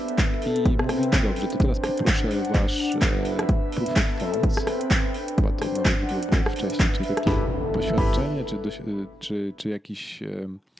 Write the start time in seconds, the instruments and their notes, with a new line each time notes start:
Already playing: analog synth pad B3 E5
0.04 analog synth pad A4
0.08 closed hi-hat
0.18 kick, clap, closed hi-hat
0.42 analog synth pad C4, open hi-hat
0.56 closed hi-hat
0.65 kick, closed hi-hat
0.79 analog synth pad B4 G5, cross-stick
0.89 cross-stick, open hi-hat
1.03 closed hi-hat
1.13 kick, clap, closed hi-hat
1.36 analog synth pad D4, open hi-hat
1.46 analog synth pad C5, closed hi-hat
1.60 kick, closed hi-hat
1.84 cross-stick, open hi-hat
1.91 analog synth pad F#5
1.97 closed hi-hat
2.07 kick, clap, closed hi-hat
2.31 open hi-hat
2.45 closed hi-hat
2.54 kick, clap, closed hi-hat
2.78 open hi-hat
2.92 analog synth pad B4, closed hi-hat
2.98 analog synth pad E5, closed hi-hat
3.02 kick, clap
3.25 open hi-hat
3.39 cross-stick, closed hi-hat
3.49 analog synth pad B3, kick, closed hi-hat
3.72 open hi-hat
3.82 analog synth pad A4, closed hi-hat
3.96 kick, clap, closed hi-hat
4.20 analog synth pad C4, open hi-hat
4.34 analog synth pad B4, closed hi-hat
4.43 kick, closed hi-hat
4.57 cross-stick
4.63 analog synth pad G5, cross-stick, open hi-hat
4.81 closed hi-hat
4.91 kick, clap, closed hi-hat
5.14 analog synth pad D4, open hi-hat
5.28 closed hi-hat
5.38 kick, closed hi-hat
5.42 analog synth pad C5
5.62 cross-stick, open hi-hat
5.68 analog synth pad F#5
5.75 closed hi-hat
5.85 kick, clap, closed hi-hat
6.09 open hi-hat
6.23 closed hi-hat
6.32 kick, clap, closed hi-hat
6.46 cross-stick
6.51 analog synth pad B4
6.56 analog synth pad E5, open hi-hat
6.70 closed hi-hat
6.80 kick, clap, closed hi-hat
7.03 open hi-hat
7.17 cross-stick, closed hi-hat
7.27 fm bass G1, analog synth pad B3, grand piano E4 G4 A4 B4, kick, snare, impact
7.35 analog synth pad A4
7.43 analog synth pad E5
7.98 fm bass G1, grand piano E4 G4 A4 B4, kick, crash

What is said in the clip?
i mówi, no dobrze, to teraz poproszę wasz e, proof of funds, chyba to nawet w ogóle było wcześniej, czyli takie poświadczenie, czy, czy, czy jakiś,